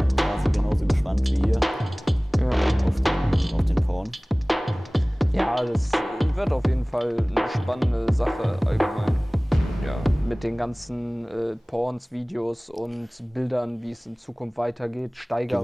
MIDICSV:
0, 0, Header, 1, 4, 480
1, 0, Start_track
1, 0, Tempo, 359281
1, 1201, Time_signature, 4, 2, 24, 8
1, 17860, End_track
2, 0, Start_track
2, 0, Title_t, "Sub bass"
2, 0, Program_c, 0, 38
2, 0, Note_on_c, 0, 36, 97
2, 228, Note_off_c, 0, 36, 0
2, 243, Note_on_c, 0, 31, 85
2, 361, Note_off_c, 0, 31, 0
2, 483, Note_on_c, 0, 31, 90
2, 1442, Note_on_c, 0, 36, 94
2, 1462, Note_off_c, 0, 31, 0
2, 2148, Note_off_c, 0, 36, 0
2, 3365, Note_on_c, 0, 36, 96
2, 4069, Note_off_c, 0, 36, 0
2, 4087, Note_on_c, 0, 31, 81
2, 4558, Note_off_c, 0, 31, 0
2, 4566, Note_on_c, 0, 33, 101
2, 5030, Note_off_c, 0, 33, 0
2, 12721, Note_on_c, 0, 31, 96
2, 12862, Note_off_c, 0, 31, 0
2, 13439, Note_on_c, 0, 31, 96
2, 13663, Note_off_c, 0, 31, 0
2, 17860, End_track
3, 0, Start_track
3, 0, Title_t, "Impact"
3, 0, Program_c, 1, 103
3, 12723, Note_on_c, 1, 60, 67
3, 14642, Note_off_c, 1, 60, 0
3, 17860, End_track
4, 0, Start_track
4, 0, Title_t, "Drums"
4, 130, Note_on_c, 9, 42, 37
4, 240, Note_off_c, 9, 42, 0
4, 240, Note_on_c, 9, 38, 121
4, 240, Note_on_c, 9, 42, 79
4, 373, Note_off_c, 9, 38, 0
4, 373, Note_off_c, 9, 42, 0
4, 607, Note_on_c, 9, 36, 104
4, 720, Note_on_c, 9, 42, 66
4, 741, Note_off_c, 9, 36, 0
4, 853, Note_off_c, 9, 42, 0
4, 958, Note_on_c, 9, 36, 60
4, 1092, Note_off_c, 9, 36, 0
4, 1198, Note_on_c, 9, 36, 117
4, 1203, Note_on_c, 9, 42, 81
4, 1332, Note_off_c, 9, 36, 0
4, 1337, Note_off_c, 9, 42, 0
4, 1574, Note_on_c, 9, 42, 36
4, 1683, Note_off_c, 9, 42, 0
4, 1683, Note_on_c, 9, 42, 64
4, 1683, Note_on_c, 9, 54, 59
4, 1814, Note_off_c, 9, 42, 0
4, 1814, Note_on_c, 9, 42, 35
4, 1816, Note_off_c, 9, 54, 0
4, 1919, Note_on_c, 9, 36, 65
4, 1948, Note_off_c, 9, 42, 0
4, 2052, Note_on_c, 9, 42, 35
4, 2053, Note_off_c, 9, 36, 0
4, 2164, Note_off_c, 9, 42, 0
4, 2164, Note_on_c, 9, 38, 124
4, 2164, Note_on_c, 9, 42, 78
4, 2164, Note_on_c, 9, 54, 35
4, 2298, Note_off_c, 9, 38, 0
4, 2298, Note_off_c, 9, 42, 0
4, 2298, Note_off_c, 9, 54, 0
4, 2407, Note_on_c, 9, 45, 57
4, 2407, Note_on_c, 9, 54, 15
4, 2488, Note_off_c, 9, 54, 0
4, 2488, Note_on_c, 9, 54, 20
4, 2541, Note_off_c, 9, 45, 0
4, 2568, Note_off_c, 9, 54, 0
4, 2568, Note_on_c, 9, 54, 27
4, 2645, Note_on_c, 9, 42, 64
4, 2701, Note_off_c, 9, 54, 0
4, 2770, Note_on_c, 9, 36, 108
4, 2773, Note_on_c, 9, 54, 59
4, 2778, Note_off_c, 9, 42, 0
4, 2903, Note_off_c, 9, 36, 0
4, 2906, Note_off_c, 9, 54, 0
4, 3121, Note_on_c, 9, 36, 123
4, 3121, Note_on_c, 9, 42, 76
4, 3254, Note_off_c, 9, 36, 0
4, 3254, Note_off_c, 9, 42, 0
4, 3361, Note_on_c, 9, 38, 30
4, 3396, Note_off_c, 9, 38, 0
4, 3396, Note_on_c, 9, 38, 33
4, 3430, Note_off_c, 9, 38, 0
4, 3430, Note_on_c, 9, 38, 36
4, 3461, Note_off_c, 9, 38, 0
4, 3461, Note_on_c, 9, 38, 39
4, 3493, Note_off_c, 9, 38, 0
4, 3493, Note_on_c, 9, 38, 41
4, 3493, Note_on_c, 9, 42, 35
4, 3519, Note_off_c, 9, 38, 0
4, 3519, Note_on_c, 9, 38, 45
4, 3550, Note_off_c, 9, 38, 0
4, 3550, Note_on_c, 9, 38, 50
4, 3575, Note_off_c, 9, 38, 0
4, 3575, Note_on_c, 9, 38, 53
4, 3603, Note_off_c, 9, 42, 0
4, 3603, Note_on_c, 9, 42, 62
4, 3603, Note_on_c, 9, 45, 54
4, 3603, Note_on_c, 9, 54, 59
4, 3709, Note_off_c, 9, 38, 0
4, 3731, Note_off_c, 9, 42, 0
4, 3731, Note_on_c, 9, 42, 36
4, 3736, Note_off_c, 9, 45, 0
4, 3736, Note_off_c, 9, 54, 0
4, 3841, Note_on_c, 9, 36, 62
4, 3865, Note_off_c, 9, 42, 0
4, 3974, Note_off_c, 9, 36, 0
4, 3974, Note_on_c, 9, 42, 34
4, 4083, Note_off_c, 9, 42, 0
4, 4083, Note_on_c, 9, 38, 115
4, 4083, Note_on_c, 9, 42, 75
4, 4217, Note_off_c, 9, 38, 0
4, 4217, Note_off_c, 9, 42, 0
4, 4328, Note_on_c, 9, 45, 58
4, 4449, Note_on_c, 9, 36, 106
4, 4455, Note_on_c, 9, 54, 27
4, 4462, Note_off_c, 9, 45, 0
4, 4485, Note_off_c, 9, 54, 0
4, 4485, Note_on_c, 9, 54, 31
4, 4513, Note_off_c, 9, 54, 0
4, 4513, Note_on_c, 9, 54, 35
4, 4541, Note_off_c, 9, 54, 0
4, 4541, Note_on_c, 9, 54, 39
4, 4568, Note_off_c, 9, 54, 0
4, 4568, Note_on_c, 9, 42, 59
4, 4568, Note_on_c, 9, 54, 43
4, 4583, Note_off_c, 9, 36, 0
4, 4601, Note_off_c, 9, 54, 0
4, 4601, Note_on_c, 9, 54, 44
4, 4632, Note_off_c, 9, 54, 0
4, 4632, Note_on_c, 9, 54, 51
4, 4663, Note_off_c, 9, 54, 0
4, 4663, Note_on_c, 9, 54, 55
4, 4702, Note_off_c, 9, 42, 0
4, 4797, Note_off_c, 9, 54, 0
4, 4799, Note_on_c, 9, 36, 63
4, 4933, Note_off_c, 9, 36, 0
4, 5039, Note_on_c, 9, 36, 114
4, 5046, Note_on_c, 9, 42, 73
4, 5173, Note_off_c, 9, 36, 0
4, 5179, Note_off_c, 9, 42, 0
4, 5417, Note_on_c, 9, 42, 33
4, 5525, Note_off_c, 9, 42, 0
4, 5525, Note_on_c, 9, 42, 60
4, 5525, Note_on_c, 9, 54, 63
4, 5656, Note_off_c, 9, 42, 0
4, 5656, Note_on_c, 9, 42, 33
4, 5658, Note_off_c, 9, 54, 0
4, 5758, Note_on_c, 9, 36, 61
4, 5790, Note_off_c, 9, 42, 0
4, 5892, Note_off_c, 9, 36, 0
4, 5894, Note_on_c, 9, 42, 34
4, 6007, Note_off_c, 9, 42, 0
4, 6007, Note_on_c, 9, 38, 109
4, 6007, Note_on_c, 9, 42, 72
4, 6007, Note_on_c, 9, 54, 36
4, 6141, Note_off_c, 9, 38, 0
4, 6141, Note_off_c, 9, 42, 0
4, 6141, Note_off_c, 9, 54, 0
4, 6247, Note_on_c, 9, 45, 53
4, 6247, Note_on_c, 9, 54, 34
4, 6380, Note_off_c, 9, 45, 0
4, 6380, Note_off_c, 9, 54, 0
4, 6485, Note_on_c, 9, 42, 61
4, 6609, Note_on_c, 9, 36, 104
4, 6618, Note_off_c, 9, 42, 0
4, 6618, Note_on_c, 9, 54, 65
4, 6743, Note_off_c, 9, 36, 0
4, 6751, Note_off_c, 9, 54, 0
4, 6959, Note_on_c, 9, 36, 109
4, 6966, Note_on_c, 9, 42, 70
4, 7092, Note_off_c, 9, 36, 0
4, 7100, Note_off_c, 9, 42, 0
4, 7205, Note_on_c, 9, 38, 62
4, 7339, Note_off_c, 9, 38, 0
4, 7444, Note_on_c, 9, 42, 58
4, 7444, Note_on_c, 9, 54, 68
4, 7573, Note_off_c, 9, 42, 0
4, 7573, Note_on_c, 9, 42, 33
4, 7578, Note_off_c, 9, 54, 0
4, 7679, Note_on_c, 9, 36, 60
4, 7707, Note_off_c, 9, 42, 0
4, 7812, Note_off_c, 9, 36, 0
4, 7814, Note_on_c, 9, 42, 34
4, 7888, Note_off_c, 9, 42, 0
4, 7888, Note_on_c, 9, 42, 29
4, 7925, Note_off_c, 9, 42, 0
4, 7925, Note_on_c, 9, 38, 110
4, 7925, Note_on_c, 9, 42, 73
4, 7969, Note_off_c, 9, 42, 0
4, 7969, Note_on_c, 9, 42, 23
4, 8058, Note_off_c, 9, 38, 0
4, 8103, Note_off_c, 9, 42, 0
4, 8289, Note_on_c, 9, 36, 99
4, 8295, Note_on_c, 9, 54, 65
4, 8405, Note_on_c, 9, 42, 61
4, 8422, Note_off_c, 9, 36, 0
4, 8429, Note_off_c, 9, 54, 0
4, 8539, Note_off_c, 9, 42, 0
4, 8639, Note_on_c, 9, 36, 57
4, 8772, Note_off_c, 9, 36, 0
4, 8879, Note_on_c, 9, 36, 111
4, 8881, Note_on_c, 9, 42, 74
4, 9012, Note_off_c, 9, 36, 0
4, 9015, Note_off_c, 9, 42, 0
4, 9253, Note_on_c, 9, 42, 34
4, 9363, Note_off_c, 9, 42, 0
4, 9363, Note_on_c, 9, 42, 62
4, 9363, Note_on_c, 9, 54, 65
4, 9493, Note_off_c, 9, 42, 0
4, 9493, Note_on_c, 9, 42, 34
4, 9497, Note_off_c, 9, 54, 0
4, 9598, Note_on_c, 9, 36, 59
4, 9626, Note_off_c, 9, 42, 0
4, 9731, Note_off_c, 9, 36, 0
4, 9733, Note_on_c, 9, 42, 36
4, 9841, Note_off_c, 9, 42, 0
4, 9841, Note_on_c, 9, 38, 108
4, 9841, Note_on_c, 9, 42, 75
4, 9841, Note_on_c, 9, 54, 37
4, 9975, Note_off_c, 9, 38, 0
4, 9975, Note_off_c, 9, 42, 0
4, 9975, Note_off_c, 9, 54, 0
4, 10084, Note_on_c, 9, 45, 59
4, 10084, Note_on_c, 9, 54, 17
4, 10117, Note_off_c, 9, 54, 0
4, 10117, Note_on_c, 9, 54, 21
4, 10151, Note_off_c, 9, 54, 0
4, 10151, Note_on_c, 9, 54, 27
4, 10183, Note_off_c, 9, 54, 0
4, 10183, Note_on_c, 9, 54, 29
4, 10217, Note_off_c, 9, 45, 0
4, 10317, Note_off_c, 9, 54, 0
4, 10321, Note_on_c, 9, 42, 60
4, 10446, Note_on_c, 9, 36, 94
4, 10452, Note_on_c, 9, 54, 68
4, 10454, Note_off_c, 9, 42, 0
4, 10580, Note_off_c, 9, 36, 0
4, 10585, Note_off_c, 9, 54, 0
4, 10796, Note_on_c, 9, 36, 117
4, 10800, Note_on_c, 9, 42, 80
4, 10930, Note_off_c, 9, 36, 0
4, 10933, Note_off_c, 9, 42, 0
4, 11040, Note_on_c, 9, 38, 58
4, 11171, Note_on_c, 9, 42, 36
4, 11173, Note_off_c, 9, 38, 0
4, 11277, Note_off_c, 9, 42, 0
4, 11277, Note_on_c, 9, 42, 66
4, 11277, Note_on_c, 9, 45, 62
4, 11277, Note_on_c, 9, 54, 64
4, 11409, Note_off_c, 9, 42, 0
4, 11409, Note_on_c, 9, 42, 35
4, 11411, Note_off_c, 9, 45, 0
4, 11411, Note_off_c, 9, 54, 0
4, 11517, Note_on_c, 9, 36, 61
4, 11542, Note_off_c, 9, 42, 0
4, 11650, Note_off_c, 9, 36, 0
4, 11650, Note_on_c, 9, 42, 39
4, 11650, Note_on_c, 9, 45, 62
4, 11760, Note_off_c, 9, 42, 0
4, 11760, Note_on_c, 9, 38, 110
4, 11760, Note_on_c, 9, 42, 75
4, 11784, Note_off_c, 9, 45, 0
4, 11893, Note_off_c, 9, 38, 0
4, 11893, Note_off_c, 9, 42, 0
4, 11998, Note_on_c, 9, 45, 61
4, 12127, Note_on_c, 9, 36, 98
4, 12131, Note_on_c, 9, 54, 66
4, 12132, Note_off_c, 9, 45, 0
4, 12241, Note_on_c, 9, 42, 62
4, 12261, Note_off_c, 9, 36, 0
4, 12265, Note_off_c, 9, 54, 0
4, 12374, Note_off_c, 9, 42, 0
4, 12478, Note_on_c, 9, 36, 57
4, 12611, Note_off_c, 9, 36, 0
4, 12719, Note_on_c, 9, 36, 115
4, 12852, Note_off_c, 9, 36, 0
4, 13439, Note_on_c, 9, 36, 112
4, 13572, Note_off_c, 9, 36, 0
4, 17860, End_track
0, 0, End_of_file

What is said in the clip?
quasi genauso gespannt wie ihr Ja. auf den, auf den Porn. Ja, das äh, wird auf jeden Fall eine spannende Sache allgemein. Ja, mit den ganzen äh, Porns, Videos und Bildern, wie es in Zukunft weitergeht, Steigerung.